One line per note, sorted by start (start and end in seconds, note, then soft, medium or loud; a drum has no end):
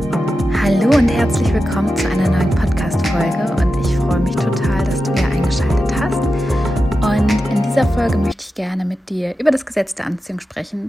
0.00 7.79 C#3 medium
0.00 0.11 D#3 medium
0.00 0.12 G3 medium
0.00 0.13 A#3 medium
0.00 0.14 C#4 medium
0.00 0.15 F4 medium
0.00 3.54 F4 medium
0.00 3.54 D#5 medium
0.00 3.54 G5 medium
0.00 shaker medium
0.11 0.65 D#3 medium
0.11 0.36 D#3 loud
0.11 0.65 G3 medium
0.11 0.66 A#3 medium
0.11 0.66 C#4 medium
0.11 0.67 F4 medium
0.11 cross-stick loud
0.11 shaker medium
0.28 cross-stick medium
0.28 low bongo medium
0.28 shaker soft
0.39 kick loud
0.39 low conga medium
0.39 shaker medium
0.55 kick loud
0.55 cross-stick medium
0.55 shaker medium
0.66 high bongo soft
0.66 low bongo medium
0.66 shaker medium
0.79 1.01 D#3 medium
0.79 1.01 G3 medium
0.79 1.02 A#3 medium
0.79 1.02 C#4 medium
0.79 shaker medium
0.83 1.03 F4 loud
0.92 1.15 D#2 loud
0.92 kick medium
0.92 clap medium
0.92 high bongo medium
0.92 shaker medium
1.06 1.38 D#3 medium
1.06 1.38 G3 medium
1.06 1.39 A#3 medium
1.06 1.39 C#4 medium
1.06 1.40 F4 medium
1.06 shaker medium
1.19 1.32 D#2 medium
1.19 cross-stick medium
1.19 shaker medium
1.34 1.44 F2 medium
1.34 shaker soft
1.43 2.21 D#2 loud
1.43 1.77 D#3 medium
1.43 1.78 G3 medium
1.43 1.78 A#3 medium
1.43 1.79 C#4 medium
1.43 1.79 D#4 medium
1.43 kick loud
1.43 low conga medium
1.43 shaker medium
1.61 shaker soft
1.72 low bongo medium
1.72 low conga medium
1.72 shaker medium
1.85 2.17 D#3 medium
1.85 2.18 G3 medium
1.85 2.18 A#3 medium
1.85 2.19 C#4 medium
1.85 2.19 F4 medium
1.85 shaker soft
1.98 kick medium
1.98 clap loud
1.98 high bongo medium
1.98 shaker medium
2.14 shaker medium
2.23 2.48 D#2 loud
2.23 2.77 D#3 medium
2.23 2.78 G3 medium
2.23 2.78 A#3 medium
2.23 2.79 C#4 medium
2.23 2.79 G4 medium
2.23 shaker medium
2.40 cross-stick loud
2.40 low bongo medium
2.40 shaker soft
2.51 2.88 D#2 medium
2.51 kick loud
2.51 low conga medium
2.51 shaker medium
2.67 kick medium
2.67 shaker medium
2.78 3.03 D#5 medium
2.78 high bongo soft
2.78 low bongo medium
2.78 shaker medium
2.91 3.03 F2 medium
2.91 3.13 D#3 medium
2.91 3.13 G3 medium
2.91 3.14 A#3 medium
2.91 3.14 C#4 medium
2.91 3.15 F4 loud
2.91 shaker medium
3.05 3.29 G5 medium
3.05 kick medium
3.05 clap medium
3.05 high bongo medium
3.05 shaker medium
3.18 3.50 D#3 medium
3.18 3.51 G3 medium
3.18 3.51 A#3 medium
3.18 3.52 C#4 medium
3.18 3.52 F4 medium
3.18 cross-stick medium
3.18 low bongo medium
3.18 shaker medium
3.31 3.56 G#5 medium
3.31 shaker medium
3.47 shaker medium
3.56 3.81 A#1 loud
3.56 3.90 C#3 medium
3.56 3.90 G#3 medium
3.56 3.91 A#3 medium
3.56 3.91 C4 medium
3.56 3.91 F4 medium
3.56 7.79 A#4 medium
3.56 7.79 C5 medium
3.56 7.79 A#5 medium
3.56 kick loud
3.56 low conga medium
3.56 shaker medium
3.73 shaker soft
3.84 4.30 A#1 loud
3.84 low conga medium
3.84 shaker loud
3.98 4.30 C#3 medium
3.98 4.30 G#3 medium
3.98 4.31 A#3 medium
3.98 4.31 C4 medium
3.98 4.32 G4 medium
3.98 shaker soft
4.11 kick medium
4.11 high bongo medium
4.11 shaker medium
4.26 shaker soft
4.35 4.60 A#2 loud
4.35 4.90 C#3 medium
4.35 4.90 G#3 medium
4.35 4.91 A#3 medium
4.35 4.91 C4 medium
4.35 4.92 G4 medium
4.35 cross-stick medium
4.35 shaker medium
4.53 cross-stick medium
4.53 low bongo medium
4.53 shaker medium
4.64 kick loud
4.64 low conga medium
4.64 shaker medium
4.79 kick loud
4.79 cross-stick medium
4.79 shaker medium
4.90 high bongo soft
4.90 low bongo medium
4.90 shaker medium
5.04 5.25 C#3 medium
5.04 5.26 G#3 medium
5.04 5.26 A#3 medium
5.04 5.27 C4 medium
5.04 5.27 G4 medium
5.04 shaker medium
5.17 5.40 A#1 loud
5.17 kick loud
5.17 clap medium
5.17 high bongo medium
5.17 shaker medium
5.30 5.62 C#3 medium
5.30 5.63 G#3 medium
5.30 5.63 A#3 medium
5.30 5.64 C4 medium
5.30 5.64 G4 medium
5.30 shaker medium
5.44 5.57 A#1 loud
5.44 cross-stick medium
5.44 shaker medium
5.59 5.69 C#2 medium
5.59 shaker soft
5.68 6.46 A#1 loud
5.68 6.02 C#3 medium
5.68 6.02 G#3 medium
5.68 6.03 A#3 medium
5.68 6.03 C4 medium
5.68 6.04 F4 medium
5.68 kick loud
5.68 low conga medium
5.68 shaker medium
5.86 shaker soft
5.97 low conga medium
5.97 shaker loud
6.10 6.42 C#3 medium
6.10 6.43 G#3 medium
6.10 6.43 A#3 medium
6.10 6.44 C4 medium
6.10 6.44 F4 medium
6.10 cross-stick loud
6.10 shaker soft
6.23 kick medium
6.23 high bongo medium
6.23 shaker medium
6.39 shaker medium
6.48 6.73 A#1 loud
6.48 7.02 C#3 medium
6.48 7.02 G#3 medium
6.48 7.03 A#3 medium
6.48 7.03 C4 medium
6.48 7.04 F4 loud
6.48 shaker medium
6.65 cross-stick medium
6.65 low bongo medium
6.65 shaker soft
6.76 7.13 A#1 loud
6.76 kick loud
6.76 low conga medium
6.76 shaker medium
6.92 kick loud
6.92 cross-stick loud
6.92 shaker medium
7.03 high bongo soft
7.03 low bongo medium
7.03 shaker medium
7.16 7.28 C#2 medium
7.16 7.38 C#3 medium
7.16 7.38 G#3 medium
7.16 7.39 A#3 medium
7.16 7.39 C4 medium
7.16 shaker soft
7.20 7.31 G#4 loud
7.29 7.44 C#5 medium
7.29 7.54 A#5 medium
7.29 kick medium
7.29 clap medium
7.29 high bongo medium
7.29 shaker medium
7.45 7.56 A#4 medium
7.45 cross-stick medium
7.45 shaker medium
7.56 7.71 G#4 medium
7.56 7.81 F5 medium
7.56 shaker medium
7.71 7.83 F4 medium
7.71 shaker soft
7.81 8.06 D#2 loud
7.81 8.14 D#3 medium
7.81 8.15 G3 medium
7.81 8.15 A#3 medium
7.81 8.32 C#4 medium
7.81 8.16 C#4 medium
7.81 8.32 F4 medium
7.81 8.16 F4 medium
7.81 8.32 D#5 medium
7.81 8.32 G5 medium
7.81 kick loud
7.81 low conga medium
7.81 shaker medium
7.98 shaker soft
8.09 8.32 D#2 loud
8.09 low conga medium
8.09 shaker medium
8.23 8.32 D#3 medium
8.23 8.32 G3 medium
8.23 8.32 A#3 medium
8.23 8.32 C#4 medium
8.23 8.32 F4 medium
8.23 shaker soft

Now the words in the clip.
Hallo und herzlich willkommen zu einer neuen Podcast-Folge und ich freue mich total, dass du wieder eingeschaltet hast. Und in dieser Folge möchte ich gerne mit dir über das Gesetz der Anziehung sprechen.